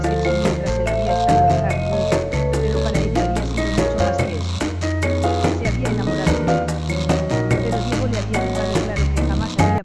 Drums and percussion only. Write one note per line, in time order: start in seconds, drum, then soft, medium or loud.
0.04 high bongo medium
0.04 high conga soft
0.04 long guiro medium
0.04 maracas medium
0.25 high conga soft
0.25 claves medium
0.45 high bongo medium
0.45 high conga medium
0.45 short guiro medium
0.45 maracas medium
0.66 high conga soft
0.66 short guiro medium
0.66 maracas soft
0.87 high bongo medium
0.87 high conga soft
0.87 long guiro medium
0.87 claves medium
0.87 maracas medium
1.08 high conga soft
1.29 high bongo medium
1.29 low bongo medium
1.29 high conga medium
1.29 short guiro medium
1.29 maracas medium
1.49 high conga medium
1.49 short guiro medium
1.49 maracas soft
1.70 high bongo medium
1.70 high conga soft
1.70 long guiro medium
1.70 claves medium
1.70 maracas medium
1.91 high conga soft
2.12 high bongo medium
2.12 high conga medium
2.12 short guiro medium
2.12 maracas medium
2.32 high bongo soft
2.32 high conga soft
2.32 short guiro medium
2.32 claves medium
2.32 maracas soft
2.53 high bongo medium
2.53 high conga soft
2.53 long guiro medium
2.53 maracas medium
2.74 high bongo medium
2.74 high conga soft
2.94 low bongo medium
2.94 high conga medium
2.94 short guiro medium
2.94 claves medium
2.94 maracas medium
3.15 low bongo medium
3.15 short guiro medium
3.15 maracas soft
3.35 high bongo medium
3.35 high conga soft
3.35 long guiro medium
3.35 maracas medium
3.57 high conga soft
3.57 claves medium
3.57 maracas medium
3.77 high bongo medium
3.77 high conga medium
3.77 short guiro medium
3.77 maracas medium
3.98 high conga soft
3.98 short guiro medium
3.98 maracas soft
4.18 high bongo medium
4.18 high conga soft
4.18 low conga medium
4.18 long guiro medium
4.18 claves medium
4.18 maracas medium
4.40 high conga soft
4.60 high bongo medium
4.60 low bongo medium
4.60 high conga soft
4.60 short guiro medium
4.60 maracas medium
4.81 high conga soft
4.81 short guiro medium
4.81 maracas soft
5.02 high bongo medium
5.02 high conga soft
5.02 long guiro medium
5.02 claves medium
5.02 maracas medium
5.22 high bongo soft
5.22 high conga soft
5.22 maracas medium
5.44 high bongo medium
5.44 high conga medium
5.44 short guiro medium
5.44 maracas medium
5.64 high bongo soft
5.64 high conga soft
5.64 short guiro medium
5.64 claves medium
5.64 maracas soft
5.85 high bongo medium
5.85 high conga soft
5.85 long guiro medium
5.85 maracas medium
6.06 high conga soft
6.26 high bongo medium
6.26 low bongo medium
6.26 high conga medium
6.26 short guiro medium
6.26 claves medium
6.26 maracas medium
6.47 high bongo soft
6.47 high conga medium
6.47 short guiro medium
6.47 maracas soft
6.68 high bongo medium
6.68 high conga soft
6.68 long guiro medium
6.68 maracas medium
6.89 high conga soft
6.89 claves medium
6.89 maracas medium
7.09 high bongo medium
7.09 high conga medium
7.09 short guiro medium
7.09 maracas medium
7.30 high conga soft
7.30 short guiro medium
7.30 maracas soft
7.51 high bongo medium
7.51 high conga soft
7.51 low conga medium
7.51 long guiro medium
7.51 claves medium
7.51 maracas medium
7.71 high conga soft
7.71 maracas medium
7.92 high bongo medium
7.92 low bongo medium
7.92 high conga soft
7.92 short guiro medium
7.92 maracas medium
8.13 high conga soft
8.13 short guiro medium
8.13 maracas soft
8.33 high bongo medium
8.33 high conga soft
8.33 long guiro medium
8.33 claves medium
8.33 maracas medium
8.55 high bongo soft
8.55 high conga soft
8.55 maracas medium
8.75 high bongo medium
8.75 high conga medium
8.75 short guiro medium
8.75 maracas medium
8.96 high bongo soft
8.96 high conga soft
8.96 short guiro medium
8.96 claves medium
8.96 maracas soft
9.16 high bongo medium
9.16 high conga soft
9.16 long guiro medium
9.16 maracas medium
9.38 high conga soft
9.59 high bongo medium
9.59 low bongo medium
9.59 high conga medium
9.59 short guiro medium
9.59 claves medium
9.59 maracas medium